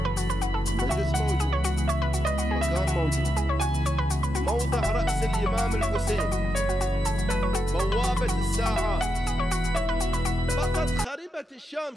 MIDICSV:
0, 0, Header, 1, 7, 480
1, 0, Start_track
1, 0, Key_signature, 3, "minor"
1, 0, Tempo, 491803
1, 885, Time_signature, 4, 2, 24, 8
1, 10780, End_track
2, 0, Start_track
2, 0, Title_t, "Synth texture"
2, 0, Program_c, 0, 99
2, 0, Note_on_c, 0, 83, 75
2, 10780, Note_off_c, 0, 83, 0
2, 10780, End_track
3, 0, Start_track
3, 0, Title_t, "Grand piano"
3, 0, Program_c, 1, 0
3, 0, Note_on_c, 1, 69, 73
3, 359, Note_off_c, 1, 69, 0
3, 871, Note_on_c, 1, 76, 78
3, 1111, Note_on_c, 1, 78, 85
3, 1126, Note_off_c, 1, 76, 0
3, 1831, Note_on_c, 1, 76, 79
3, 1860, Note_off_c, 1, 78, 0
3, 2194, Note_on_c, 1, 75, 93
3, 2213, Note_off_c, 1, 76, 0
3, 2550, Note_on_c, 1, 76, 100
3, 2569, Note_off_c, 1, 75, 0
3, 3478, Note_off_c, 1, 76, 0
3, 3509, Note_on_c, 1, 80, 89
3, 3963, Note_off_c, 1, 80, 0
3, 4711, Note_on_c, 1, 76, 96
3, 4951, Note_on_c, 1, 78, 99
3, 4966, Note_off_c, 1, 76, 0
3, 5671, Note_on_c, 1, 76, 90
3, 5700, Note_off_c, 1, 78, 0
3, 6035, Note_on_c, 1, 75, 90
3, 6053, Note_off_c, 1, 76, 0
3, 6373, Note_off_c, 1, 75, 0
3, 6390, Note_on_c, 1, 73, 92
3, 7111, Note_on_c, 1, 71, 79
3, 7140, Note_off_c, 1, 73, 0
3, 7351, Note_on_c, 1, 69, 69
3, 7366, Note_off_c, 1, 71, 0
3, 8039, Note_off_c, 1, 69, 0
3, 8551, Note_on_c, 1, 76, 96
3, 8792, Note_on_c, 1, 78, 115
3, 8805, Note_off_c, 1, 76, 0
3, 9511, Note_on_c, 1, 76, 94
3, 9540, Note_off_c, 1, 78, 0
3, 10232, Note_on_c, 1, 71, 78
3, 10260, Note_off_c, 1, 76, 0
3, 10780, Note_off_c, 1, 71, 0
3, 10780, End_track
4, 0, Start_track
4, 0, Title_t, "Synth arpeggio sound"
4, 0, Program_c, 2, 84
4, 49, Note_on_c, 2, 71, 99
4, 110, Note_off_c, 2, 71, 0
4, 165, Note_on_c, 2, 66, 70
4, 231, Note_off_c, 2, 66, 0
4, 289, Note_on_c, 2, 71, 74
4, 350, Note_off_c, 2, 71, 0
4, 405, Note_on_c, 2, 66, 80
4, 444, Note_off_c, 2, 66, 0
4, 529, Note_on_c, 2, 69, 75
4, 621, Note_off_c, 2, 69, 0
4, 769, Note_on_c, 2, 66, 72
4, 830, Note_off_c, 2, 66, 0
4, 885, Note_on_c, 2, 66, 81
4, 924, Note_off_c, 2, 66, 0
4, 1365, Note_on_c, 2, 68, 77
4, 1405, Note_off_c, 2, 68, 0
4, 1489, Note_on_c, 2, 73, 72
4, 1550, Note_off_c, 2, 73, 0
4, 1605, Note_on_c, 2, 66, 96
4, 1644, Note_off_c, 2, 66, 0
4, 1845, Note_on_c, 2, 73, 72
4, 1884, Note_off_c, 2, 73, 0
4, 1969, Note_on_c, 2, 71, 97
4, 2030, Note_off_c, 2, 71, 0
4, 2085, Note_on_c, 2, 66, 75
4, 2151, Note_off_c, 2, 66, 0
4, 2209, Note_on_c, 2, 71, 77
4, 2270, Note_off_c, 2, 71, 0
4, 2325, Note_on_c, 2, 66, 78
4, 2364, Note_off_c, 2, 66, 0
4, 2449, Note_on_c, 2, 68, 73
4, 2541, Note_off_c, 2, 68, 0
4, 2689, Note_on_c, 2, 66, 75
4, 2750, Note_off_c, 2, 66, 0
4, 2805, Note_on_c, 2, 66, 81
4, 2844, Note_off_c, 2, 66, 0
4, 3285, Note_on_c, 2, 68, 79
4, 3324, Note_off_c, 2, 68, 0
4, 3409, Note_on_c, 2, 73, 73
4, 3470, Note_off_c, 2, 73, 0
4, 3525, Note_on_c, 2, 66, 95
4, 3565, Note_off_c, 2, 66, 0
4, 3765, Note_on_c, 2, 73, 76
4, 3805, Note_off_c, 2, 73, 0
4, 3889, Note_on_c, 2, 71, 101
4, 3950, Note_off_c, 2, 71, 0
4, 4005, Note_on_c, 2, 66, 69
4, 4071, Note_off_c, 2, 66, 0
4, 4129, Note_on_c, 2, 71, 72
4, 4190, Note_off_c, 2, 71, 0
4, 4246, Note_on_c, 2, 66, 80
4, 4285, Note_off_c, 2, 66, 0
4, 4369, Note_on_c, 2, 68, 73
4, 4461, Note_off_c, 2, 68, 0
4, 4609, Note_on_c, 2, 66, 72
4, 4670, Note_off_c, 2, 66, 0
4, 4725, Note_on_c, 2, 66, 81
4, 4764, Note_off_c, 2, 66, 0
4, 4965, Note_on_c, 2, 69, 72
4, 5063, Note_off_c, 2, 69, 0
4, 5205, Note_on_c, 2, 69, 79
4, 5245, Note_off_c, 2, 69, 0
4, 5329, Note_on_c, 2, 73, 69
4, 5390, Note_off_c, 2, 73, 0
4, 5445, Note_on_c, 2, 66, 98
4, 5484, Note_off_c, 2, 66, 0
4, 5685, Note_on_c, 2, 73, 74
4, 5725, Note_off_c, 2, 73, 0
4, 5809, Note_on_c, 2, 71, 94
4, 5870, Note_off_c, 2, 71, 0
4, 5925, Note_on_c, 2, 66, 69
4, 5991, Note_off_c, 2, 66, 0
4, 6050, Note_on_c, 2, 71, 75
4, 6111, Note_off_c, 2, 71, 0
4, 6165, Note_on_c, 2, 66, 81
4, 6204, Note_off_c, 2, 66, 0
4, 6529, Note_on_c, 2, 66, 70
4, 6590, Note_off_c, 2, 66, 0
4, 6645, Note_on_c, 2, 66, 82
4, 6684, Note_off_c, 2, 66, 0
4, 6885, Note_on_c, 2, 69, 74
4, 6983, Note_off_c, 2, 69, 0
4, 7125, Note_on_c, 2, 69, 80
4, 7164, Note_off_c, 2, 69, 0
4, 7249, Note_on_c, 2, 73, 74
4, 7310, Note_off_c, 2, 73, 0
4, 7365, Note_on_c, 2, 66, 100
4, 7405, Note_off_c, 2, 66, 0
4, 7605, Note_on_c, 2, 73, 74
4, 7644, Note_off_c, 2, 73, 0
4, 7729, Note_on_c, 2, 71, 99
4, 7790, Note_off_c, 2, 71, 0
4, 7845, Note_on_c, 2, 66, 72
4, 7911, Note_off_c, 2, 66, 0
4, 7969, Note_on_c, 2, 71, 75
4, 8030, Note_off_c, 2, 71, 0
4, 8085, Note_on_c, 2, 66, 80
4, 8124, Note_off_c, 2, 66, 0
4, 8449, Note_on_c, 2, 66, 74
4, 8510, Note_off_c, 2, 66, 0
4, 8565, Note_on_c, 2, 66, 83
4, 8605, Note_off_c, 2, 66, 0
4, 8805, Note_on_c, 2, 68, 73
4, 8903, Note_off_c, 2, 68, 0
4, 9045, Note_on_c, 2, 68, 80
4, 9085, Note_off_c, 2, 68, 0
4, 9169, Note_on_c, 2, 73, 72
4, 9230, Note_off_c, 2, 73, 0
4, 9285, Note_on_c, 2, 66, 97
4, 9325, Note_off_c, 2, 66, 0
4, 9525, Note_on_c, 2, 73, 76
4, 9564, Note_off_c, 2, 73, 0
4, 9650, Note_on_c, 2, 71, 101
4, 9711, Note_off_c, 2, 71, 0
4, 9765, Note_on_c, 2, 66, 71
4, 9831, Note_off_c, 2, 66, 0
4, 9890, Note_on_c, 2, 71, 77
4, 9951, Note_off_c, 2, 71, 0
4, 10005, Note_on_c, 2, 66, 81
4, 10045, Note_off_c, 2, 66, 0
4, 10369, Note_on_c, 2, 66, 72
4, 10430, Note_off_c, 2, 66, 0
4, 10485, Note_on_c, 2, 66, 82
4, 10524, Note_off_c, 2, 66, 0
4, 10725, Note_on_c, 2, 68, 74
4, 10780, Note_off_c, 2, 68, 0
4, 10780, End_track
5, 0, Start_track
5, 0, Title_t, "Analog synth pad"
5, 0, Program_c, 3, 89
5, 0, Note_on_c, 3, 49, 76
5, 0, Note_on_c, 3, 52, 67
5, 0, Note_on_c, 3, 54, 66
5, 0, Note_on_c, 3, 57, 66
5, 0, Note_on_c, 3, 64, 82
5, 846, Note_off_c, 3, 64, 0
5, 847, Note_off_c, 3, 54, 0
5, 847, Note_off_c, 3, 57, 0
5, 885, Note_on_c, 3, 56, 68
5, 885, Note_on_c, 3, 59, 69
5, 885, Note_on_c, 3, 64, 87
5, 4686, Note_off_c, 3, 52, 0
5, 4686, Note_off_c, 3, 64, 0
5, 4687, Note_off_c, 3, 56, 0
5, 4687, Note_off_c, 3, 59, 0
5, 4725, Note_on_c, 3, 52, 68
5, 4725, Note_on_c, 3, 54, 69
5, 4725, Note_on_c, 3, 57, 68
5, 4725, Note_on_c, 3, 64, 84
5, 8526, Note_off_c, 3, 49, 0
5, 8527, Note_off_c, 3, 54, 0
5, 8527, Note_off_c, 3, 57, 0
5, 8565, Note_on_c, 3, 47, 68
5, 8565, Note_on_c, 3, 59, 67
5, 8566, Note_on_c, 3, 44, 74
5, 10780, Note_off_c, 3, 44, 0
5, 10780, Note_off_c, 3, 47, 0
5, 10780, Note_off_c, 3, 52, 0
5, 10780, Note_off_c, 3, 59, 0
5, 10780, Note_off_c, 3, 64, 0
5, 10780, End_track
6, 0, Start_track
6, 0, Title_t, "Detuned saw bass"
6, 0, Program_c, 4, 39
6, 0, Note_on_c, 4, 30, 85
6, 862, Note_off_c, 4, 30, 0
6, 886, Note_on_c, 4, 37, 84
6, 4702, Note_off_c, 4, 37, 0
6, 4726, Note_on_c, 4, 30, 87
6, 8542, Note_off_c, 4, 30, 0
6, 8565, Note_on_c, 4, 28, 85
6, 10780, Note_off_c, 4, 28, 0
6, 10780, End_track
7, 0, Start_track
7, 0, Title_t, "Drums"
7, 169, Note_on_c, 9, 82, 67
7, 266, Note_off_c, 9, 82, 0
7, 293, Note_on_c, 9, 82, 28
7, 390, Note_off_c, 9, 82, 0
7, 409, Note_on_c, 9, 82, 38
7, 506, Note_off_c, 9, 82, 0
7, 649, Note_on_c, 9, 82, 67
7, 746, Note_off_c, 9, 82, 0
7, 773, Note_on_c, 9, 82, 29
7, 870, Note_off_c, 9, 82, 0
7, 889, Note_on_c, 9, 82, 37
7, 987, Note_off_c, 9, 82, 0
7, 1129, Note_on_c, 9, 82, 69
7, 1227, Note_off_c, 9, 82, 0
7, 1253, Note_on_c, 9, 82, 29
7, 1351, Note_off_c, 9, 82, 0
7, 1369, Note_on_c, 9, 82, 37
7, 1467, Note_off_c, 9, 82, 0
7, 1609, Note_on_c, 9, 82, 69
7, 1707, Note_off_c, 9, 82, 0
7, 1733, Note_on_c, 9, 82, 27
7, 1830, Note_off_c, 9, 82, 0
7, 1849, Note_on_c, 9, 82, 38
7, 1947, Note_off_c, 9, 82, 0
7, 2089, Note_on_c, 9, 82, 64
7, 2187, Note_off_c, 9, 82, 0
7, 2213, Note_on_c, 9, 82, 28
7, 2311, Note_off_c, 9, 82, 0
7, 2330, Note_on_c, 9, 82, 39
7, 2427, Note_off_c, 9, 82, 0
7, 2569, Note_on_c, 9, 82, 67
7, 2667, Note_off_c, 9, 82, 0
7, 2693, Note_on_c, 9, 82, 28
7, 2791, Note_off_c, 9, 82, 0
7, 2809, Note_on_c, 9, 82, 39
7, 2907, Note_off_c, 9, 82, 0
7, 3049, Note_on_c, 9, 82, 67
7, 3147, Note_off_c, 9, 82, 0
7, 3174, Note_on_c, 9, 82, 29
7, 3271, Note_off_c, 9, 82, 0
7, 3290, Note_on_c, 9, 82, 40
7, 3387, Note_off_c, 9, 82, 0
7, 3530, Note_on_c, 9, 82, 67
7, 3627, Note_off_c, 9, 82, 0
7, 3654, Note_on_c, 9, 82, 28
7, 3751, Note_off_c, 9, 82, 0
7, 3770, Note_on_c, 9, 82, 36
7, 3867, Note_off_c, 9, 82, 0
7, 4009, Note_on_c, 9, 82, 66
7, 4107, Note_off_c, 9, 82, 0
7, 4134, Note_on_c, 9, 82, 29
7, 4231, Note_off_c, 9, 82, 0
7, 4249, Note_on_c, 9, 82, 39
7, 4347, Note_off_c, 9, 82, 0
7, 4373, Note_on_c, 9, 82, 28
7, 4471, Note_off_c, 9, 82, 0
7, 4489, Note_on_c, 9, 82, 70
7, 4587, Note_off_c, 9, 82, 0
7, 4613, Note_on_c, 9, 82, 29
7, 4711, Note_off_c, 9, 82, 0
7, 4729, Note_on_c, 9, 82, 40
7, 4827, Note_off_c, 9, 82, 0
7, 4969, Note_on_c, 9, 82, 71
7, 5067, Note_off_c, 9, 82, 0
7, 5093, Note_on_c, 9, 82, 31
7, 5191, Note_off_c, 9, 82, 0
7, 5210, Note_on_c, 9, 82, 39
7, 5307, Note_off_c, 9, 82, 0
7, 5450, Note_on_c, 9, 82, 70
7, 5547, Note_off_c, 9, 82, 0
7, 5574, Note_on_c, 9, 82, 29
7, 5671, Note_off_c, 9, 82, 0
7, 5690, Note_on_c, 9, 82, 39
7, 5787, Note_off_c, 9, 82, 0
7, 5929, Note_on_c, 9, 82, 70
7, 6027, Note_off_c, 9, 82, 0
7, 6054, Note_on_c, 9, 82, 29
7, 6151, Note_off_c, 9, 82, 0
7, 6169, Note_on_c, 9, 82, 41
7, 6267, Note_off_c, 9, 82, 0
7, 6409, Note_on_c, 9, 82, 70
7, 6507, Note_off_c, 9, 82, 0
7, 6534, Note_on_c, 9, 82, 30
7, 6631, Note_off_c, 9, 82, 0
7, 6649, Note_on_c, 9, 82, 41
7, 6747, Note_off_c, 9, 82, 0
7, 6890, Note_on_c, 9, 82, 71
7, 6987, Note_off_c, 9, 82, 0
7, 7014, Note_on_c, 9, 82, 33
7, 7112, Note_off_c, 9, 82, 0
7, 7130, Note_on_c, 9, 82, 41
7, 7227, Note_off_c, 9, 82, 0
7, 7369, Note_on_c, 9, 82, 74
7, 7467, Note_off_c, 9, 82, 0
7, 7494, Note_on_c, 9, 82, 31
7, 7591, Note_off_c, 9, 82, 0
7, 7610, Note_on_c, 9, 82, 41
7, 7707, Note_off_c, 9, 82, 0
7, 7849, Note_on_c, 9, 82, 72
7, 7947, Note_off_c, 9, 82, 0
7, 7974, Note_on_c, 9, 82, 32
7, 8071, Note_off_c, 9, 82, 0
7, 8089, Note_on_c, 9, 82, 44
7, 8187, Note_off_c, 9, 82, 0
7, 8329, Note_on_c, 9, 82, 73
7, 8427, Note_off_c, 9, 82, 0
7, 8453, Note_on_c, 9, 82, 31
7, 8551, Note_off_c, 9, 82, 0
7, 8569, Note_on_c, 9, 82, 42
7, 8667, Note_off_c, 9, 82, 0
7, 8809, Note_on_c, 9, 82, 72
7, 8907, Note_off_c, 9, 82, 0
7, 8933, Note_on_c, 9, 82, 32
7, 9031, Note_off_c, 9, 82, 0
7, 9049, Note_on_c, 9, 82, 42
7, 9147, Note_off_c, 9, 82, 0
7, 9289, Note_on_c, 9, 82, 73
7, 9387, Note_off_c, 9, 82, 0
7, 9413, Note_on_c, 9, 82, 30
7, 9511, Note_off_c, 9, 82, 0
7, 9529, Note_on_c, 9, 82, 42
7, 9627, Note_off_c, 9, 82, 0
7, 9769, Note_on_c, 9, 82, 75
7, 9867, Note_off_c, 9, 82, 0
7, 9893, Note_on_c, 9, 82, 32
7, 9991, Note_off_c, 9, 82, 0
7, 10009, Note_on_c, 9, 82, 44
7, 10107, Note_off_c, 9, 82, 0
7, 10249, Note_on_c, 9, 82, 72
7, 10347, Note_off_c, 9, 82, 0
7, 10373, Note_on_c, 9, 82, 32
7, 10471, Note_off_c, 9, 82, 0
7, 10489, Note_on_c, 9, 82, 41
7, 10587, Note_off_c, 9, 82, 0
7, 10613, Note_on_c, 9, 82, 30
7, 10711, Note_off_c, 9, 82, 0
7, 10730, Note_on_c, 9, 82, 74
7, 10780, Note_off_c, 9, 82, 0
7, 10780, End_track
0, 0, End_of_file